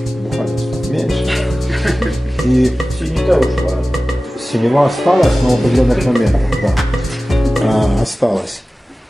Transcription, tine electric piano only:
0.00 0.29 A#2 medium
0.00 0.29 C#4 medium
0.00 0.30 F4 medium
0.00 0.30 G#4 medium
0.00 0.30 C5 medium
0.32 1.09 A#2 medium
0.32 1.10 C#4 medium
0.32 1.10 F4 medium
0.32 1.10 G#4 medium
0.32 1.10 C5 medium
1.09 3.12 D4 medium
1.09 3.12 F#4 medium
1.09 3.13 A4 medium
1.09 3.13 C#5 medium
3.16 4.93 D4 medium
3.16 4.94 F#4 medium
3.16 4.94 A4 medium
3.16 4.95 C#5 medium
4.98 5.23 D4 medium
4.98 5.24 F#4 medium
4.98 5.24 A4 medium
4.98 5.24 D5 medium
5.23 7.26 A#2 medium
5.23 7.26 C#4 medium
5.23 7.26 F4 medium
5.23 7.27 G#4 medium
5.23 7.27 C5 medium
7.30 8.05 A#2 medium
7.30 8.05 C#4 medium
7.30 8.05 F4 medium
7.30 8.05 G#4 medium
7.30 8.05 C#5 medium

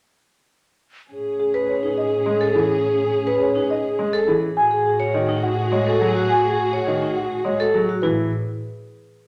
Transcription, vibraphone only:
1.54 1.73 B4 medium
1.83 2.02 D#4 medium
2.41 2.60 A4 medium
3.27 3.46 B4 medium
3.55 3.75 D#4 medium
4.13 4.32 A4 medium
4.71 4.90 G#4 medium
5.00 5.19 C#5 medium
5.29 5.48 D#4 medium
5.86 6.06 A4 medium
6.15 6.34 F#4 medium
6.44 6.63 G#4 medium
6.73 6.92 C#5 medium
7.02 7.21 D#4 medium
7.60 7.79 A4 medium
7.89 8.08 F#4 medium
8.03 8.30 E4 medium

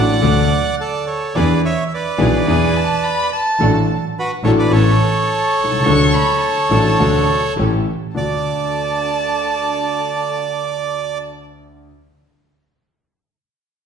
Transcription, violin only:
2.47 2.78 G#5 medium
2.76 3.05 A5 loud
3.03 3.32 B5 loud
3.33 3.99 A5 loud
5.29 5.86 A5 medium
5.84 6.15 C#6 loud
6.14 6.39 B5 loud
6.40 7.52 A5 loud
8.15 11.17 A5 medium

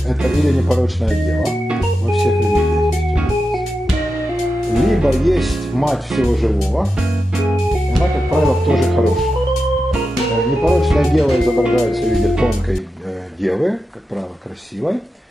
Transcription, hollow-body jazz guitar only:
0.19 0.67 F3 medium
0.19 0.67 G#3 medium
0.19 0.68 C#4 medium
1.70 1.81 D#3 medium
1.70 1.81 A#3 medium
1.70 1.81 C#4 medium
1.70 1.81 F#4 medium
2.57 2.77 D#3 soft
2.57 2.77 A#3 soft
2.57 2.77 C#4 soft
2.57 2.78 F#4 medium
3.17 3.28 D#3 medium
3.17 3.28 A#3 medium
3.17 3.28 C#4 medium
3.17 3.28 F#4 medium
4.75 4.97 E3 soft
4.75 4.97 G3 soft
4.75 4.98 C4 soft
5.01 5.32 F3 soft
5.01 5.33 G#3 soft
5.01 5.33 C#4 soft
5.36 5.84 F3 soft
5.36 5.84 G#3 medium
5.36 5.84 C#4 medium
6.10 6.22 F3 medium
6.10 6.23 G#3 medium
6.10 6.23 C#4 medium
6.97 7.19 E3 medium
6.97 7.19 A#3 medium
6.97 7.19 C#4 medium
7.33 7.55 E3 medium
7.33 7.55 A#3 medium
7.33 7.56 C#4 medium
8.70 9.16 F3 medium
8.70 9.17 A3 medium
8.70 9.17 D#4 medium
9.94 10.15 G#3 medium
9.94 10.15 C#4 medium
9.94 10.15 F4 medium
10.91 11.02 D#3 medium
10.91 11.02 A#3 medium
10.91 11.02 C#4 medium
10.91 11.03 F#4 medium
11.65 11.76 G#3 soft
11.65 11.77 C#4 medium
11.65 11.77 F4 medium
12.37 12.49 F3 medium
12.37 12.49 A3 medium
12.37 12.50 D#4 medium
12.37 12.50 F#4 medium

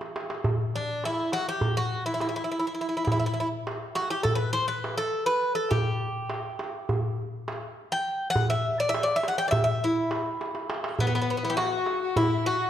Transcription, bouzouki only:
0.75 1.05 D4 medium
1.05 1.33 E4 medium
1.33 1.48 F#4 medium
1.49 1.77 G4 medium
1.77 2.05 F#4 medium
2.06 2.13 E4 medium
2.14 2.20 E4 medium
2.21 2.28 E4 soft
2.29 2.35 E4 soft
2.36 2.43 E4 medium
2.44 2.50 E4 soft
2.52 2.58 E4 medium
2.59 2.66 E4 soft
2.67 2.73 E4 soft
2.74 2.80 E4 soft
2.81 2.88 E4 medium
2.89 2.96 E4 soft
2.97 3.03 E4 soft
3.05 3.11 E4 soft
3.12 3.18 E4 medium
3.19 3.25 E4 soft
3.26 3.32 E4 medium
3.34 3.39 E4 soft
3.40 3.47 E4 medium
3.95 4.10 F#4 medium
4.10 4.23 G4 medium
4.23 4.35 A4 medium
4.35 4.52 B4 medium
4.53 4.67 C5 medium
4.68 4.97 B4 medium
4.97 5.26 A4 medium
5.26 5.54 B4 medium
5.55 5.71 A4 medium
5.71 7.16 G4 medium
7.92 8.30 G5 medium
8.30 8.49 F#5 medium
8.50 8.80 E5 medium
8.80 8.89 D5 medium
8.89 9.04 E5 medium
9.03 9.16 D5 medium
9.16 9.28 E5 medium
9.28 9.38 F#5 medium
9.38 9.46 G5 medium
9.48 9.50 D5 medium
9.48 9.63 E5 medium
9.64 9.84 E5 medium
9.84 10.73 E4 medium
11.00 11.06 B3 medium
11.07 11.14 B3 medium
11.15 11.20 B3 medium
11.21 11.29 B3 medium
11.30 11.36 B3 medium
11.37 11.43 B3 medium
11.45 11.52 B3 medium
11.50 11.56 G4 medium
11.57 12.16 F#4 medium
12.17 12.46 E4 medium
12.46 12.69 F#4 medium

